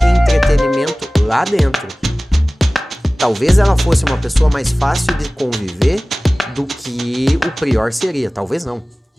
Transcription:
0.00 0.39 A#1 medium
0.00 0.29 F5 loud
0.00 cabasa soft
0.15 cabasa soft
0.27 0.57 D5 loud
0.27 cabasa medium
0.43 0.55 F1 medium
0.43 finger snap medium
0.43 cabasa soft
0.57 0.84 C5 medium
0.57 cabasa soft
0.73 cabasa soft
0.86 0.93 A#4 medium
0.86 cabasa medium
1.02 cabasa soft
1.15 kick loud
1.15 cabasa soft
1.31 cabasa soft
1.46 cabasa medium
1.59 kick loud
1.59 cabasa soft
1.74 finger snap medium
1.74 cabasa soft
1.90 cabasa soft
2.03 2.15 A#1 medium
2.03 cabasa medium
2.19 cabasa soft
2.32 2.44 D2 medium
2.32 cabasa soft
2.48 cabasa soft
2.61 kick medium
2.61 cabasa medium
2.76 finger snap medium
2.76 cabasa soft
2.91 cabasa soft
3.05 kick medium
3.05 cabasa soft
3.20 cabasa medium
3.35 cabasa soft
3.49 4.32 A#1 medium
3.49 kick loud
3.49 cabasa soft
3.65 cabasa soft
3.79 cabasa medium
3.92 kick loud
3.92 cabasa soft
4.07 finger snap medium
4.07 cabasa soft
4.22 cabasa soft
4.36 4.48 A#1 medium
4.36 cabasa medium
4.51 cabasa soft
4.64 5.05 A#1 medium
4.64 cabasa soft
4.80 cabasa soft
4.95 cabasa medium
5.08 5.21 F1 medium
5.08 finger snap medium
5.08 cabasa soft
5.24 cabasa soft
5.39 cabasa soft
5.53 cabasa medium
5.68 cabasa soft
5.82 kick loud
5.82 cabasa soft
5.97 cabasa soft
6.11 cabasa medium
6.25 kick loud
6.25 cabasa soft
6.40 finger snap medium
6.40 cabasa soft
6.55 cabasa soft
6.70 cabasa medium
6.85 cabasa soft
6.99 cabasa soft
7.14 cabasa soft
7.27 kick medium
7.27 cabasa medium
7.42 finger snap medium
7.42 cabasa soft
7.57 cabasa soft
7.71 kick medium
7.71 cabasa soft
8.01 cabasa medium

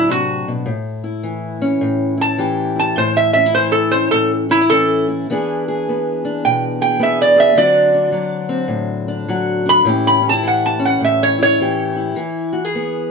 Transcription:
0.00 0.64 A2 medium
0.00 0.65 F#3 medium
0.00 0.66 C4 medium
0.00 0.66 D4 medium
0.00 0.11 E4 medium
0.00 0.69 F#4 medium
0.10 0.47 C3 medium
0.10 0.47 F#4 loud
0.48 0.69 B2 medium
0.66 1.81 A2 medium
1.04 2.17 E4 medium
1.23 2.38 E3 medium
1.62 2.95 C#4 medium
1.81 2.95 A2 medium
2.18 2.75 E4 medium
2.18 2.59 A5 loud
2.38 3.56 E3 medium
2.38 2.95 G4 medium
2.76 3.35 E4 medium
2.76 2.98 A5 loud
2.97 4.11 A2 medium
2.97 3.17 C5 medium
3.17 3.32 E5 medium
3.33 3.46 C#4 medium
3.33 3.54 E5 loud
3.46 4.49 E4 medium
3.55 4.70 E3 medium
3.55 3.74 C5 medium
3.72 3.92 A4 medium
3.91 4.48 C#4 medium
3.91 4.12 C5 medium
4.11 5.25 A2 medium
4.11 4.31 A4 medium
4.50 4.61 C#4 medium
4.50 4.70 E4 medium
4.61 5.07 E4 soft
4.70 5.29 E3 medium
4.70 5.27 C#4 medium
4.70 5.06 A4 loud
5.09 5.26 E4 medium
5.30 7.56 E3 medium
5.30 5.87 B3 medium
5.30 6.24 D4 medium
5.30 5.67 G#4 medium
5.68 6.80 G#4 medium
5.89 6.98 B3 medium
6.25 7.57 D4 medium
6.45 7.55 B2 medium
6.45 6.63 G5 medium
6.81 6.99 G#4 medium
6.81 7.00 G5 medium
6.99 7.55 B3 medium
6.99 7.35 G#4 medium
6.99 7.20 E5 loud
7.22 7.39 D5 medium
7.36 7.55 G#4 medium
7.36 7.58 E5 loud
7.55 9.84 D3 medium
7.55 8.11 F#3 medium
7.55 8.48 C4 medium
7.55 7.93 D4 medium
7.55 9.28 F#4 medium
7.55 8.70 D5 loud
7.94 9.07 D4 medium
8.12 9.27 F#3 medium
8.49 9.84 C4 medium
8.68 9.83 A2 medium
9.08 9.65 D4 medium
9.28 9.85 F#3 medium
9.28 9.88 F#4 medium
9.66 9.85 D4 medium
9.66 9.88 B5 loud
9.85 10.99 A2 medium
9.85 10.42 E3 medium
9.85 10.20 C#4 medium
9.85 10.21 E4 medium
9.85 11.60 G4 medium
10.07 10.26 B5 loud
10.22 10.32 C#4 medium
10.29 11.37 E4 medium
10.29 10.47 A5 loud
10.43 11.60 E3 medium
10.48 10.65 F#5 medium
10.66 10.84 A5 medium
10.79 12.15 C#4 medium
10.85 11.04 F#5 medium
11.01 12.15 A2 medium
11.01 11.23 E5 loud
11.23 11.41 C#5 loud
11.39 11.96 E4 medium
11.39 12.54 C#5 loud
11.60 12.16 E3 medium
11.60 12.17 G4 medium
11.96 12.56 E4 medium
12.16 13.10 E3 medium
12.53 12.65 F#4 medium
12.65 13.10 G#4 medium
12.75 13.10 B3 medium

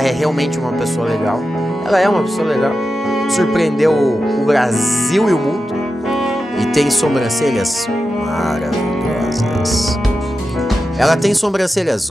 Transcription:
0.00 0.34 C#3 soft
0.00 0.37 B3 medium
0.00 0.37 C#4 medium
0.00 0.38 E4 medium
0.00 0.38 G#4 medium
0.05 0.70 E3 medium
0.37 0.62 B3 medium
0.37 0.62 C#4 medium
0.37 0.63 E4 medium
0.37 0.63 G#4 medium
0.70 1.02 E3 medium
0.70 1.08 B3 medium
0.70 1.08 C#4 medium
0.70 1.08 E4 medium
0.70 1.09 G#4 medium
1.03 1.35 D#3 medium
1.20 1.45 B3 medium
1.20 1.46 C#4 soft
1.20 1.46 E4 medium
1.20 1.46 G#4 medium
1.37 1.71 E3 medium
1.53 1.91 B3 medium
1.53 1.91 C#4 medium
1.53 1.91 E4 medium
1.53 1.92 G#4 medium
1.70 2.40 F#3 medium
2.03 2.41 A3 medium
2.03 2.41 C#4 medium
2.03 2.41 F#4 soft
2.03 2.42 G#4 medium
2.38 2.73 A3 medium
2.53 2.91 A3 medium
2.53 2.91 C#4 medium
2.53 2.92 F#4 medium
2.53 2.92 B4 medium
2.72 4.05 C#4 medium
3.03 3.29 A3 medium
3.03 3.29 C#4 medium
3.03 3.29 F#4 medium
3.03 3.30 G#4 medium
3.37 3.75 A3 medium
3.37 3.75 C#4 medium
3.37 3.75 F#4 medium
3.37 3.75 G#4 medium
3.87 4.12 A3 medium
3.87 4.13 C#4 medium
3.87 4.13 F#4 medium
3.87 4.13 B4 medium
4.21 4.58 A3 medium
4.21 4.58 C#4 medium
4.21 4.59 F#4 medium
4.21 4.59 G#4 medium
4.71 5.68 E3 soft
4.71 5.08 G#3 medium
4.71 5.08 B3 medium
4.71 5.25 B3 medium
4.71 5.09 E4 medium
4.71 5.09 F#4 medium
5.20 5.58 G#3 medium
5.20 5.73 G#3 medium
5.20 5.58 B3 medium
5.20 5.58 E4 medium
5.20 5.59 G#4 medium
5.70 5.95 G#3 medium
5.70 5.88 G#3 medium
5.70 5.96 B3 medium
5.70 5.96 E4 medium
5.70 5.96 F#4 medium
6.03 6.41 G#3 medium
6.03 6.41 B3 medium
6.03 6.41 C#4 medium
6.03 6.42 E4 medium
6.03 6.42 F#4 medium
6.40 7.07 B3 medium
6.53 6.79 G#3 medium
6.53 6.79 B3 medium
6.53 6.79 E4 medium
6.53 6.80 F#4 medium
6.87 7.04 G#3 medium
6.87 7.05 B3 medium
6.87 7.05 E4 medium
6.87 7.05 G#4 medium
7.03 8.00 D#3 medium
7.03 7.71 A#3 medium
7.03 7.72 A#3 medium
7.03 7.71 C#4 medium
7.03 7.71 D#4 medium
7.03 7.71 F#4 medium
7.73 8.03 A#3 medium
7.87 8.25 A#3 medium
7.87 8.25 C#4 medium
7.87 8.25 D#4 medium
7.87 8.25 G#4 medium
8.06 8.41 G#3 medium
8.37 8.72 F#3 medium
8.37 8.62 A#3 medium
8.37 8.63 C#4 medium
8.37 8.63 D#4 medium
8.37 8.63 F#4 medium
8.70 9.08 F#3 medium
8.70 9.08 A#3 medium
8.70 9.08 C#4 medium
8.70 9.09 D#4 medium
8.70 9.09 G#4 medium
8.70 snare soft
9.05 9.39 D#3 medium
9.05 high tom medium
9.20 9.45 A#3 medium
9.20 9.46 C#4 medium
9.20 9.46 D#4 medium
9.20 9.46 F#4 medium
9.38 9.75 D#3 medium
9.38 mid tom medium
9.53 9.91 A#3 medium
9.53 9.92 C#4 medium
9.53 9.92 D#4 medium
9.53 9.92 A4 medium
9.53 mid tom medium
9.71 10.41 G#3 medium
9.71 floor tom medium
9.88 floor tom medium
10.04 10.60 C#2 medium
10.04 11.01 C#3 medium
10.04 10.41 B3 medium
10.04 10.42 C#4 medium
10.04 10.42 E4 medium
10.04 10.42 G#4 medium
10.04 kick loud
10.04 closed hi-hat medium
10.38 10.73 F#3 medium
10.38 closed hi-hat medium
10.54 10.92 B3 medium
10.54 10.92 C#4 medium
10.54 10.92 E4 medium
10.54 10.92 B4 medium
10.71 10.99 C#2 medium
10.71 11.37 E3 medium
10.71 kick medium
10.71 snare medium
10.71 clap medium
10.71 closed hi-hat medium
11.04 11.32 C#3 medium
11.04 11.29 B3 medium
11.04 11.29 C#4 medium
11.04 11.30 E4 soft
11.04 11.30 G#4 medium
11.04 closed hi-hat medium

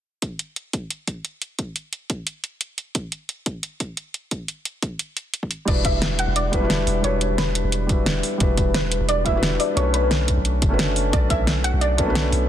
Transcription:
0.22 kick loud
0.22 closed hi-hat medium
0.39 closed hi-hat medium
0.56 closed hi-hat medium
0.73 kick loud
0.73 closed hi-hat medium
0.90 closed hi-hat medium
1.07 kick medium
1.07 closed hi-hat medium
1.25 closed hi-hat medium
1.42 closed hi-hat medium
1.59 kick loud
1.59 closed hi-hat medium
1.76 closed hi-hat medium
1.93 closed hi-hat medium
2.10 kick loud
2.10 closed hi-hat medium
2.27 closed hi-hat medium
2.44 closed hi-hat medium
2.61 closed hi-hat medium
2.78 closed hi-hat medium
2.95 kick loud
2.95 closed hi-hat medium
3.12 closed hi-hat medium
3.29 closed hi-hat medium
3.46 kick loud
3.46 closed hi-hat medium
3.63 closed hi-hat medium
3.80 kick medium
3.80 closed hi-hat medium
3.97 closed hi-hat medium
4.14 closed hi-hat medium
4.31 kick loud
4.31 closed hi-hat medium
4.48 closed hi-hat medium
4.65 closed hi-hat medium
4.82 kick loud
4.82 closed hi-hat medium
4.99 closed hi-hat medium
5.17 closed hi-hat medium
5.34 closed hi-hat medium
5.43 kick medium
5.51 closed hi-hat medium
5.65 6.27 E1 loud
5.65 6.50 G3 medium
5.65 6.50 D4 medium
5.65 6.51 E4 medium
5.65 6.52 F#4 medium
5.65 5.76 D5 loud
5.65 kick loud
5.65 closed hi-hat medium
5.65 crash loud
5.70 6.52 B4 medium
5.85 6.17 E5 loud
5.85 kick loud
5.85 closed hi-hat loud
6.02 snare loud
6.02 closed hi-hat medium
6.19 6.37 F#5 loud
6.19 closed hi-hat loud
6.28 6.86 E1 medium
6.36 7.06 D5 loud
6.36 closed hi-hat medium
6.52 6.58 G3 loud
6.52 6.59 D4 medium
6.52 6.59 E4 medium
6.52 6.59 F#4 medium
6.52 6.60 B4 loud
6.52 kick medium
6.52 closed hi-hat loud
6.60 7.00 G3 loud
6.60 7.01 D4 medium
6.60 7.02 E4 medium
6.60 7.03 F#4 medium
6.65 7.03 B4 loud
6.70 snare loud
6.70 closed hi-hat medium
6.87 7.03 E1 medium
6.87 open hi-hat medium
7.02 7.63 E1 loud
7.02 7.85 G3 medium
7.02 7.87 D4 medium
7.02 7.87 E4 medium
7.02 7.88 F#4 medium
7.02 7.39 C#5 loud
7.02 closed hi-hat medium
7.07 7.89 B4 loud
7.21 closed hi-hat loud
7.38 7.86 B4 medium
7.38 snare loud
7.38 closed hi-hat medium
7.55 closed hi-hat loud
7.64 8.22 E1 medium
7.72 closed hi-hat medium
7.87 8.36 G3 medium
7.87 8.38 D4 medium
7.87 8.39 E4 medium
7.87 8.39 F#4 medium
7.87 kick loud
7.87 closed hi-hat loud
7.92 8.40 B4 medium
8.06 snare loud
8.06 closed hi-hat medium
8.23 open hi-hat medium
8.38 8.99 E1 loud
8.38 9.22 G3 medium
8.38 9.23 D4 medium
8.38 9.24 E4 medium
8.38 9.24 F#4 medium
8.38 kick loud
8.38 closed hi-hat medium
8.43 9.25 B4 medium
8.57 kick loud
8.57 closed hi-hat medium
8.74 9.06 B4 medium
8.74 snare loud
8.74 closed hi-hat medium
8.92 closed hi-hat loud
9.01 9.59 E1 medium
9.09 9.24 D5 loud
9.09 closed hi-hat medium
9.24 9.31 G3 loud
9.24 9.31 D4 medium
9.24 9.32 E4 medium
9.24 9.32 F#4 medium
9.24 9.32 B4 loud
9.24 9.61 E5 loud
9.24 kick medium
9.24 closed hi-hat loud
9.32 9.74 G3 loud
9.32 9.74 D4 medium
9.32 9.75 E4 medium
9.32 9.75 F#4 medium
9.37 9.76 B4 loud
9.43 snare loud
9.43 closed hi-hat medium
9.59 9.77 D5 loud
9.59 open hi-hat medium
9.74 10.36 B1 loud
9.74 10.59 A3 medium
9.74 10.59 C#4 medium
9.74 10.60 D4 medium
9.74 10.61 F#4 medium
9.74 9.94 C#5 loud
9.74 closed hi-hat medium
9.79 10.61 B4 loud
9.94 10.25 B4 medium
9.94 closed hi-hat medium
10.11 snare loud
10.11 closed hi-hat medium
10.28 kick medium
10.28 closed hi-hat medium
10.37 10.61 B1 medium
10.45 closed hi-hat medium
10.62 11.12 F#1 medium
10.62 kick loud
10.62 closed hi-hat medium
10.69 11.09 A3 loud
10.69 11.11 C#4 medium
10.69 11.11 D4 medium
10.69 11.12 F#4 medium
10.74 11.13 B4 loud
10.79 snare loud
10.79 closed hi-hat medium
10.96 open hi-hat medium
11.11 11.72 B1 loud
11.11 11.95 A3 medium
11.11 11.96 C#4 medium
11.11 11.97 D4 medium
11.11 11.97 F#4 medium
11.11 11.31 D5 loud
11.11 kick loud
11.11 closed hi-hat medium
11.30 11.62 E5 loud
11.30 kick loud
11.30 closed hi-hat medium
11.47 snare loud
11.47 closed hi-hat medium
11.64 11.72 F#5 loud
11.64 closed hi-hat medium
11.74 12.31 B1 medium
11.81 12.48 D5 loud
11.81 closed hi-hat medium
11.97 12.04 A3 loud
11.97 12.04 C#4 medium
11.97 12.04 D4 medium
11.97 12.05 F#4 medium
11.97 12.05 B4 loud
11.97 kick medium
11.97 closed hi-hat medium
12.05 12.46 A3 loud
12.05 12.47 B3 medium
12.05 12.48 D4 medium
12.05 12.48 F#4 medium
12.10 12.48 B4 loud
12.15 snare loud
12.15 closed hi-hat medium
12.32 12.48 B1 medium
12.32 open hi-hat medium

